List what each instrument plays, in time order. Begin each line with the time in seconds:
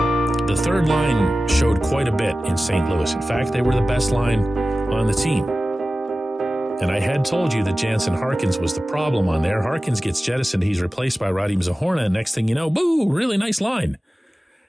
Already playing: upright bass A#1, grand piano D4 F4 A#4 D6
0.28 grand piano D4 F4 A#4
0.57 grand piano D4 F4 A#4
0.89 grand piano D4 F4 A#4
1.19 grand piano D4 F4 A#4
1.49 upright bass D2, grand piano D4 F4 A#4
1.81 upright bass D#2, grand piano A#3 D#4 G4
2.13 grand piano A#3 D#4 G4
2.43 grand piano A#3 D#4 G4
2.72 grand piano A#3 D#4 G4
3.03 grand piano A#3 D#4 G4
3.34 upright bass F1, grand piano A#3 D#4 G4
3.64 upright bass G1, grand piano B3 D4 G4
3.95 grand piano B3 D4 G4
4.25 grand piano B3 D4 G4
4.56 grand piano B3 D4 G4
4.87 grand piano B3 D4 G4
5.17 upright bass B1, grand piano B3 D4 G4
5.48 grand piano C4 D#4 G4
5.79 grand piano C4 D#4 G4
6.08 grand piano C4 D#4 G4
6.39 grand piano C4 D#4 G4
6.70 grand piano C4 D#4 G4
7.01 grand piano C4 D#4 G4
7.32 grand piano A#3 D#4 G4
7.65 grand piano A#3 D#4 G4
7.98 grand piano A#3 D#4 G4
8.32 grand piano C4 D4 A#4
8.65 grand piano C4 D4 A#4
8.99 grand piano C4 D4 A#4
9.33 grand piano A#3 D#4 G4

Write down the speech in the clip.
the third line showed quite a bit in St. Louis. In fact, they were the best line on the team. And I had told you that Jansen Harkins was the problem on there. Harkins gets jettisoned. He's replaced by Radim Zohorna. Next thing you know, boo, really nice line.